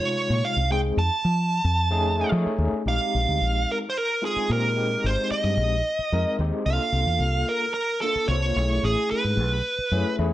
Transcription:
Already playing: tine electric piano C3 G#3 D#4 F4, lead electric guitar C#5
0.30 fingered electric bass A#2
0.45 lead electric guitar F5
0.56 fingered electric bass C2
0.70 tine electric piano G#3 C4 D#4 G#4, lead electric guitar G5
0.97 fingered electric bass F2, lead electric guitar A5
1.25 fingered electric bass F3
1.64 fingered electric bass F2
1.91 tine electric piano A3 C#4 D#4 G#4
2.17 tine electric piano A3 C#4 D#4 G#4
2.31 fingered electric bass F3, tine electric piano A3 C#4 D#4 G#4 G#5
2.46 muted fingered electric bass stroke
2.58 fingered electric bass D#2
2.73 muted fingered electric bass stroke
2.85 fingered electric bass A#1, tine electric piano G#3 C4 D#4 G4, lead electric guitar F5
3.15 fingered electric bass A#1
3.28 fingered electric bass D2
3.41 fingered electric bass A#1
3.72 lead electric guitar A#4
3.90 lead electric guitar C5
3.98 lead electric guitar A#4
4.22 tine electric piano G#3 C4 D#4 F4, lead electric guitar G#4
4.36 muted fingered electric bass stroke
4.50 fingered electric bass A#2, tine electric piano G#3 C4 D#4 G4, lead electric guitar A#4
4.76 tine electric piano G#3 C4 D#4 G4
5.04 fingered electric bass G#1, lead electric guitar C5
5.31 lead electric guitar D#5, muted fingered electric bass stroke
5.44 fingered electric bass G2
5.57 fingered electric bass A#1
5.99 muted fingered electric bass stroke
6.12 fingered electric bass F2, tine electric piano G#3 C4 D#4 A#4
6.39 fingered electric bass D#2, tine electric piano G#3 C4 D#4 G4
6.66 fingered electric bass C2, tine electric piano A#3 D4 F4 A4, lead electric guitar F5
6.92 fingered electric bass C2
7.06 fingered electric bass E2
7.20 fingered electric bass C2
7.49 lead electric guitar A#4
7.74 lead electric guitar A#4
8.01 tine electric piano A#3 D4 F4 A4, lead electric guitar A4
8.15 muted fingered electric bass stroke
8.28 fingered electric bass C2, tine electric piano A#3 D4 F4 C5, lead electric guitar C#5
8.56 fingered electric bass B1, tine electric piano A3 C#4 E4 G#4
8.83 fingered electric bass A1, lead electric guitar G#4
9.11 lead electric guitar B4, muted fingered electric bass stroke
9.24 fingered electric bass G#2
9.37 fingered electric bass B1
9.78 muted fingered electric bass stroke
9.92 fingered electric bass F#2, tine electric piano A3 C#4 E4 G#4 C#5
10.07 tine electric piano E5
10.19 fingered electric bass E2, tine electric piano A3 C#4 E4 G#4 G#5

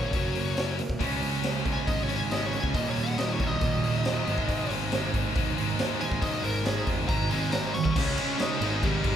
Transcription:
Already playing: picked electric bass D#1, distorted electric guitar F#2 C#3 F#3, steel-string acoustic guitar F#2 A#3 C#4, lead electric guitar C#5
0.12 picked electric bass F#1, distorted electric guitar F#2 C#3 F#3, steel-string acoustic guitar F#3, kick, open hi-hat
0.34 distorted electric guitar F#2 C#3 F#3, steel-string acoustic guitar A#3, open hi-hat
0.57 steel-string acoustic guitar F#3, snare, open hi-hat
0.79 steel-string acoustic guitar A#3, open hi-hat
0.89 picked electric bass D#1, kick
0.99 picked electric bass C#2, distorted electric guitar C#3 G#3 C#4, kick, open hi-hat
1.22 picked electric bass C#2, open hi-hat
1.44 snare, open hi-hat
1.65 picked electric bass C#2, distorted electric guitar C#3 G#3 C#4, kick, open hi-hat
1.73 lead electric guitar G#5
1.87 picked electric bass G#1, lead electric guitar D#5, kick, open hi-hat
2.03 lead electric guitar C#5
2.08 distorted electric guitar C#3 G#3 C#4, open hi-hat
2.16 lead electric guitar G#5
2.30 distorted electric guitar C#3 G#3 C#4, lead electric guitar D#5, snare, open hi-hat
2.46 lead electric guitar C#5
2.53 open hi-hat
2.60 picked electric bass C#2, lead electric guitar G#5, kick
2.74 picked electric bass D#1, distorted electric guitar D#2 A#2, lead electric guitar D#5, kick, open hi-hat
2.78 distorted electric guitar D#3
2.90 lead electric guitar C#5
2.96 picked electric bass D#1, open hi-hat
3.03 lead electric guitar F#5
3.18 lead electric guitar D#5, snare, open hi-hat
3.33 lead electric guitar C#5
3.40 picked electric bass C2, distorted electric guitar D#2 A#2 D#3, kick, open hi-hat
3.47 lead electric guitar D#5
3.61 picked electric bass D#1, kick, open hi-hat
3.83 distorted electric guitar D#2 A#2 D#3, open hi-hat
4.05 distorted electric guitar D#2 A#2 D#3, snare, open hi-hat
4.26 picked electric bass G#1, distorted electric guitar G#2 D#3 G#3, open hi-hat
4.38 kick
4.49 kick, open hi-hat
4.70 picked electric bass G#1, open hi-hat
4.92 distorted electric guitar G#2 D#3 G#3, snare, open hi-hat
5.14 picked electric bass G#1, kick, open hi-hat
5.34 picked electric bass D#2, distorted electric guitar G#2 D#3 G#3, kick, open hi-hat
5.57 distorted electric guitar G#2 D#3 G#3, open hi-hat
5.79 snare, open hi-hat
5.99 distorted electric guitar G#2 D#3 G#3, lead electric guitar G#5, open hi-hat
6.12 picked electric bass G#1, kick
6.22 picked electric bass D#2, lead electric guitar D#5, kick, open hi-hat
6.43 picked electric bass G#1, lead electric guitar A#4, open hi-hat
6.65 distorted electric guitar G#2 D#3 G#3, lead electric guitar G#4, snare, open hi-hat
6.87 picked electric bass F1, kick, open hi-hat
7.07 picked electric bass G#1, distorted electric guitar G#2 D#3, lead electric guitar A#5, kick, open hi-hat
7.12 distorted electric guitar G#3
7.30 distorted electric guitar D#3 G#3, lead electric guitar C4 C5 G#5, open hi-hat
7.34 distorted electric guitar G#2
7.52 lead electric guitar A#5, snare, open hi-hat
7.74 lead electric guitar C#6, open hi-hat
7.85 picked electric bass C2, kick
7.96 picked electric bass C#2, distorted electric guitar C#3 G#3 C#4, lead electric guitar C#4 C#5, kick, crash
8.17 distorted electric guitar C#3 G#3 C#4, ride
8.38 distorted electric guitar C#3 G#3 C#4, lead electric guitar D#4 D#5, snare, ride
8.60 picked electric bass G#1, distorted electric guitar G#2 D#3 G#3, ride
8.82 distorted electric guitar G#2 D#3 G#3, lead electric guitar G3 G4, kick, ride
9.04 picked electric bass G#1, distorted electric guitar G#2 D#3 G#3, kick, ride

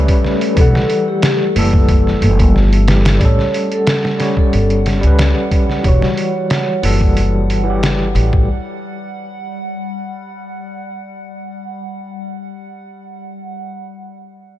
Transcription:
Already playing: tine electric piano G3 C#4 B4 C#5, ambient pad A3 A4
0.08 kick, open hi-hat
0.25 snare
0.41 open hi-hat
0.55 upright bass E1, tine electric piano E3 G3, vibraphone A4, kick, open hi-hat
0.61 tine electric piano F#5
0.75 snare
0.90 open hi-hat
1.08 vibraphone G4
1.22 snare, open hi-hat
1.56 upright bass F#1, tine electric piano E3 G3 A4, open hi-hat
1.73 kick
1.89 kick, open hi-hat
2.07 snare
2.22 upright bass F#1, open hi-hat
2.39 kick, open hi-hat
2.55 upright bass G1, snare
2.73 open hi-hat
2.88 tine electric piano E3 G3 G4, snare, open hi-hat
3.05 snare, open hi-hat
3.19 upright bass A1, tine electric piano G3 C#4, ambient pad G3 F#5, vibraphone C#5, kick, open hi-hat
3.25 tine electric piano A4
3.39 snare
3.54 open hi-hat
3.72 vibraphone A4, closed hi-hat
3.87 snare, open hi-hat
4.05 snare
4.19 tine electric piano G3 C#4 C#5, snare, open hi-hat
4.37 vibraphone A4, kick
4.53 upright bass G1, open hi-hat
4.70 closed hi-hat
4.86 snare, open hi-hat
5.01 upright bass C#2, tine electric piano G3 C#4, closed hi-hat
5.07 tine electric piano B4
5.19 snare, open hi-hat
5.51 kick, open hi-hat
5.70 snare
5.83 upright bass E1, tine electric piano E3 G3, vibraphone C#5, kick, open hi-hat
5.88 tine electric piano F#4
6.02 snare
6.17 open hi-hat
6.36 vibraphone C#5
6.50 snare, open hi-hat
6.82 upright bass F#1, tine electric piano E3 G3 A4, open hi-hat
7.01 kick
7.17 open hi-hat
7.49 upright bass G1, open hi-hat
7.64 tine electric piano E3 G3
7.70 tine electric piano G4
7.83 snare, open hi-hat
8.15 upright bass A1, open hi-hat
8.33 kick

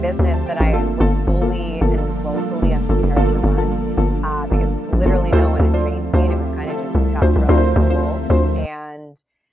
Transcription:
Already playing: log drum bass D2, ambient pad D3 F3 A3 C4 E5, synth keys C4 E4 F4 G4 A4
0.19 log drum bass D2
0.34 synth keys C5 A5
0.46 synth keys G5
0.60 log drum bass A1, synth keys A4 F5
0.72 log drum bass G1, ambient pad G3 A#3 D4 A4, synth keys A#3 D4 F4 A4, synth stab A#3 F4 A4
1.00 log drum bass G1, synth stab A#3 F4 A4
1.27 log drum bass G1
1.41 synth stab A#3 F4 A4
1.81 log drum bass G1, synth stab A#3 F4 A4
1.94 synth keys A#3 D4 F4 A4
2.34 synth keys A#3 D4 F4 A4
2.62 log drum bass F1
2.89 log drum bass G1, synth stab A#3 F4 A4
3.03 log drum bass F1
3.15 log drum bass G1, synth keys A#3 D4 F4 A4, synth stab A#3 F4 A4
3.44 log drum bass G1
3.57 synth stab A#3 F4 A4
3.97 log drum bass G1, synth stab A#3 F4 A4
4.50 log drum bass G1, synth keys A#3 D4 F4 A4
4.93 log drum bass A1
5.04 log drum bass G1, synth keys A#3 D4 F4 A4, synth stab A#3 F4 A4
5.31 log drum bass D2, ambient pad D3 F3 A3 C4 E5, synth keys C4 E4 F4 A4, synth stab D4 F4 C5
5.60 log drum bass D2
5.73 synth stab D4 F4 C5
6.14 log drum bass D2, synth stab D4 F4 C5
6.26 synth keys C4 E4 F4 G4
6.66 synth keys C4 E4 F4 A4
6.95 log drum bass C2
7.22 log drum bass D2, synth stab D4 F4 C5
7.36 log drum bass C2
7.47 log drum bass D2, synth keys C4 E4 F4 A#4, synth stab D4 F4 C5
7.58 synth keys C5
7.76 log drum bass D2
7.90 synth stab D4 F4 C5
8.30 log drum bass D2, synth stab D4 F4 C5

